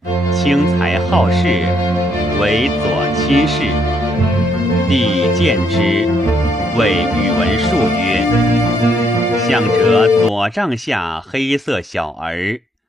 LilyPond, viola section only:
\new Staff \with { instrumentName = "Viola section" } { \time 12/8 \key f \major \tempo 4. = 117 a8 a8 a8 a8 a8 a8 a8 a8 a8 a8 a8 a8 | a8 a8 a8 a8 a8 a8 a8 a8 a8 a8 a8 a8 | a8 a8 f8 a8 a8 f8 a8 a8 f8 a8 r8 f8 | a8 a8 f8 a8 a8 f8 a8 a8 f8 a8 r8 f8 |
bes8 bes8 f8 bes8 bes8 f8 bes8 bes8 f8 bes8 r8 f8 | }